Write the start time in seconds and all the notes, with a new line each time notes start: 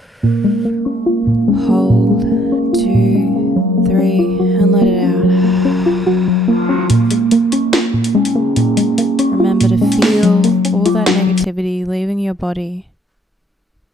0.23 A#2 G#3 A#3 C#4 A#4 F5
0.44 G#3
0.65 A#3
0.85 C#4 C#6
1.06 A#3 F4
1.27 A#2
1.48 G#3 C#4
1.69 A#3 G#4
1.89 A#2 A#3
2.10 G#3
2.32 A#3
2.52 C#4 C#6
2.73 A#3 F4
2.94 A#2
3.14 G#3 C#4
3.36 A#3 G#4
3.56 F#3 A#4
3.77 A#3
3.98 C#4
4.19 F4 D6
4.39 F#3 F#4
4.60 F#3
4.81 A#3 F4
5.02 C#4 F#4
5.23 F#3
5.44 A#3
5.65 C#4
5.85 F4 D6
6.06 F#3 F#4
6.28 F#3
6.48 A#3 F4
6.69 C#4 F#4
6.90 A#2 A#3, closed hi-hat
7.11 G#3, closed hi-hat
7.31 A#3, closed hi-hat
7.52 C#4 C#6, closed hi-hat
7.73 A#3 F4, snare, closed hi-hat
7.94 A#2
8.04 closed hi-hat
8.15 G#3 C#4
8.25 closed hi-hat
8.35 A#3 G#4
8.56 A#2 A#3, closed hi-hat
8.77 G#3, closed hi-hat
8.98 A#3, closed hi-hat
9.19 C#4 C#6, closed hi-hat
9.40 A#3 F4
9.61 A#2, closed hi-hat
9.81 G#3 C#4
9.92 closed hi-hat
10.02 A#3 G#4, snare, open hi-hat
10.23 F#3, closed hi-hat
10.44 A#3, closed hi-hat
10.65 C#4, closed hi-hat
10.85 F4 D6, closed hi-hat
11.06 F#3 F#4, snare, closed hi-hat
11.27 F#3
11.38 closed hi-hat